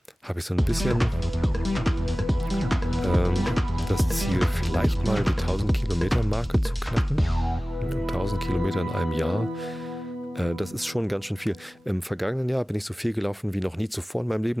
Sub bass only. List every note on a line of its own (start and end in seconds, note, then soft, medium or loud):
0.80 0.90 E1 loud
0.91 1.01 E1 medium
1.22 1.33 E1 medium
1.33 1.44 E1 medium
1.65 1.75 E1 loud
1.76 1.86 E1 medium
2.08 2.18 E1 loud
2.18 2.29 E1 medium
2.50 2.60 E1 loud
2.61 2.71 E1 medium
2.93 3.03 E1 loud
3.03 3.14 E1 medium
3.35 3.45 E1 loud
3.46 3.56 E1 medium
3.78 3.88 E1 loud
3.89 3.99 E1 medium
4.20 4.31 E1 loud
4.31 4.41 E1 medium
4.63 4.73 E1 loud
4.74 4.84 E1 medium
5.05 5.16 E1 loud
5.16 5.27 E1 medium
5.48 5.58 E1 loud
5.59 5.69 E1 medium
5.91 6.01 E1 loud
6.02 6.12 E1 medium
6.33 6.43 E1 loud
6.44 6.54 E1 medium
6.76 6.86 E1 loud
6.87 6.97 E1 medium
7.18 8.63 E1 medium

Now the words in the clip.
habe ich so ein bisschen ähm, das Ziel, vielleicht mal die 1000 Kilometer Marke zu knacken. Und 1000 Kilometer in einem Jahr äh, das ist schon ganz schön viel. Im vergangenen Jahr bin ich so viel gelaufen wie noch nie zuvor in meinem Leben.